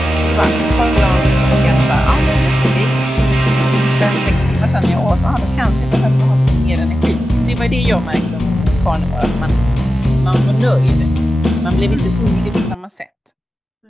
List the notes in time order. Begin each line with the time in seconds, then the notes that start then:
Already playing: D#2 D#3 G3 A#3 D#4 G4 A#4 D#5
0.03 tambourine
0.16 ride, tambourine
0.40 D#3 G3 A#3 G4 A#4 D#5, ride
0.44 D#4, snare, tambourine
0.58 tambourine
0.70 kick, ride
0.95 C2 C3 G3 C4 G4 C5 D#5, kick, ride, tambourine
1.00 D#4
1.12 tambourine
1.25 C2, kick, ride, tambourine
1.39 tambourine
1.51 G4 C5 D#5, high tom, tambourine
1.67 mid tom
1.79 C3 G3 C4 D#4, mid tom, tambourine
1.94 C2, kick
2.08 C2 C3 G3 C4 D#4 G4, kick, crash
2.35 C3 G3 C4 D#4 G4, kick, open hi-hat
2.48 G3 C4 D#4
2.62 C3 G3 C4 D#4 G4, snare, open hi-hat
2.75 C4 D#4 G4
2.90 muted overdriven electric guitar stroke, open hi-hat
3.03 C4 D#4 G4, muted distorted electric guitar stroke
3.18 C3, kick, snare
3.31 C4 D#4 G4
3.35 G3
3.42 C3 G3 C4 D#4 G4, snare
3.47 G3 C4 D#4
3.57 C4 D#4 G4, muted distorted electric guitar stroke, snare
3.71 C3 G3 C4 D#4 G4, snare
3.86 C4 D#4 G4
3.98 C3 G3 C4 D#4 G4, snare
4.03 G3 C4
4.14 G3 C4 D#4, snare
4.27 F2 C3, kick, crash
4.54 F2 C3, open hi-hat
4.82 F2 C3, snare, open hi-hat
5.09 F2 C3, kick, open hi-hat
5.36 C2 C3 G3, open hi-hat
5.64 C3 A3, kick, open hi-hat
5.92 C3 G3, snare, open hi-hat
6.19 C3 G3, open hi-hat
6.47 D#2 D#3 A#3, kick, open hi-hat
6.75 D#3 A#3, open hi-hat
7.02 D#3 A#3, snare, open hi-hat
7.30 B1 D#3 A#3, kick, open hi-hat
7.57 A#1 A#2 F3, open hi-hat
7.85 A#1 A#2 G3, kick, open hi-hat
8.12 A#2 F3, snare, open hi-hat
8.40 G1 A#2 F3, open hi-hat
8.66 F1 F2 C3, kick, open hi-hat
8.94 F1 F2 C3, open hi-hat
9.21 F2 C3, snare, open hi-hat
9.49 A#1 F2 C3, kick, open hi-hat
9.77 C2 C3 G3, open hi-hat
10.03 C3 A3, kick, open hi-hat
10.33 C3 G3, snare, open hi-hat
10.60 C3 G3, open hi-hat
10.88 D#2 D#3 A#3, kick, open hi-hat
11.16 D#3 A#3, open hi-hat
11.44 D#3 A#3, snare, open hi-hat
11.70 C2 D#3 A#3, kick, open hi-hat
11.99 A#1 A#2 F3, open hi-hat
12.26 A#1 A#2 G3, kick, open hi-hat
12.54 A#2 F3, snare, open hi-hat